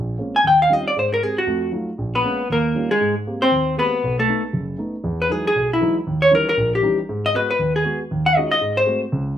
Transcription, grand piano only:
0.00 0.15 A#1 medium
0.18 0.35 G#3 soft
0.18 0.34 A#3 soft
0.18 0.35 C4 soft
0.18 0.35 C#4 soft
0.44 0.66 D#2 medium
0.70 0.86 G3 soft
0.70 0.86 C4 soft
0.70 0.86 C#4 soft
0.70 0.86 D#4 soft
0.70 0.86 F4 soft
0.96 1.18 G#2 medium
1.21 1.37 G#3 soft
1.21 1.38 C4 soft
1.21 1.38 G4 soft
1.47 1.68 F2 medium
1.47 1.69 A3 medium
1.72 1.88 F#3 soft
1.72 1.89 A3 soft
1.72 1.88 D#4 soft
1.72 1.89 F4 medium
1.98 2.20 A#1 medium
2.24 2.40 G#3 soft
2.24 2.40 A#3 soft
2.24 2.40 C#4 soft
2.50 2.71 D#2 medium
2.75 2.91 G3 soft
2.75 2.91 C#4 soft
2.75 2.91 D#4 soft
2.75 2.91 F4 medium
3.01 3.22 G#2 medium
3.27 3.42 G#3 soft
3.27 3.42 A#3 soft
3.27 3.42 C4 soft
3.27 3.42 G4 soft
3.52 3.73 D#2 medium
3.77 3.93 G#3 soft
3.77 3.93 A#3 soft
3.77 3.93 C4 soft
3.77 3.93 G4 soft
4.04 4.25 B1 medium
4.28 4.44 A3 soft
4.28 4.44 B3 soft
4.28 4.44 D#4 medium
4.53 4.75 F#1 medium
4.78 4.94 A3 soft
4.78 4.95 B3 soft
4.78 4.95 D#4 soft
5.04 5.26 E2 medium
5.29 5.46 E3 soft
5.29 5.46 F#3 soft
5.29 5.46 G#3 soft
5.29 5.46 D#4 medium
5.56 5.77 B1 medium
5.81 5.97 E3 medium
5.81 5.97 F#3 soft
5.81 5.97 G#3 soft
5.81 5.97 D#4 medium
6.07 6.28 D#2 medium
6.31 6.48 E3 medium
6.31 6.47 G3 soft
6.31 6.48 C#4 soft
6.31 6.48 D#4 medium
6.57 6.79 A#1 medium
6.82 6.99 E3 medium
6.82 6.98 G3 soft
6.82 6.99 C#4 soft
6.82 6.99 D#4 medium
7.09 7.30 G#2 medium
7.34 7.50 G#3 soft
7.34 7.50 B3 soft
7.34 7.50 F#4 medium
7.59 7.81 D#2 medium
7.83 8.00 G#3 medium
7.83 8.00 B3 soft
7.83 8.01 F#4 medium
8.11 8.32 D#2 medium
8.36 8.52 G#3 soft
8.36 8.52 C#4 soft
8.36 8.52 D#4 soft
8.36 8.52 F4 soft
8.36 8.52 F#4 medium
8.61 8.83 G#2 medium
8.86 9.02 G#3 soft
8.86 9.02 A3 soft
8.86 9.02 C4 soft
8.86 9.03 F#4 medium
9.12 9.34 C#2 medium

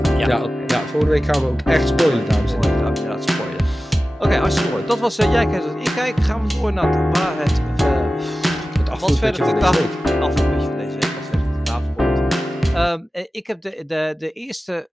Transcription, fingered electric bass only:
0.00 0.30 D2 loud
1.02 1.59 D2 medium
1.67 1.95 C2 medium
2.31 2.60 A1 medium
2.63 2.92 D2 loud
4.45 4.56 D2 medium
5.21 5.50 D#2 loud
6.18 6.75 C#2 medium
6.83 7.12 D#2 medium
7.47 7.76 A#1 medium
7.79 8.08 D#2 loud
9.61 9.72 C#2 medium
10.06 10.63 D2 loud
11.34 11.91 D2 medium
11.99 12.28 C2 medium
12.63 12.89 A1 medium

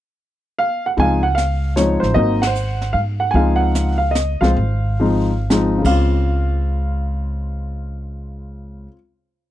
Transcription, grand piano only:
0.59 0.85 F5 medium
0.86 0.91 F#5 medium
0.97 1.20 F3 medium
0.97 1.21 G#3 soft
0.97 1.21 C4 medium
0.97 1.21 D#4 medium
0.97 1.25 G#5 medium
1.02 1.33 F5 medium
1.23 1.35 F#5 medium
1.35 1.72 F5 medium
1.76 2.15 F3 medium
1.76 2.16 G#3 soft
1.76 2.15 C4 soft
1.76 2.15 D#4 medium
1.76 2.00 C#5 medium
2.00 2.15 C5 medium
2.14 2.39 F#3 medium
2.14 2.39 A#3 medium
2.14 2.39 C4 medium
2.14 2.39 D#4 medium
2.14 2.45 C5 medium
2.14 2.42 D#5 medium
2.42 2.91 F#5 medium
2.47 2.93 C5 medium
2.93 2.99 F5 medium
3.20 3.34 F#5 medium
3.31 3.95 F3 medium
3.31 3.95 G#3 soft
3.31 3.59 G#5 medium
3.35 3.95 C4 medium
3.35 3.96 D#4 medium
3.35 3.96 F5 medium
3.56 3.95 F#5 medium
3.98 4.12 F5 medium
4.11 4.41 D#5 medium
4.41 4.54 F3 medium
4.41 4.55 G#3 medium
4.41 4.55 C4 medium
4.41 4.55 F4 medium
4.41 5.47 C5 medium
4.41 5.45 F5 medium
5.00 5.29 F3 medium
5.00 5.29 G#3 medium
5.00 5.29 C4 soft
5.00 5.29 D#4 medium
5.50 5.81 F3 medium
5.50 5.81 G#3 medium
5.50 5.82 C4 medium
5.50 5.82 D#4 medium
5.78 8.83 C#3 medium
5.82 8.87 G#3 medium
5.82 8.87 F5 medium
5.87 8.92 C4 medium
5.87 8.96 F4 medium

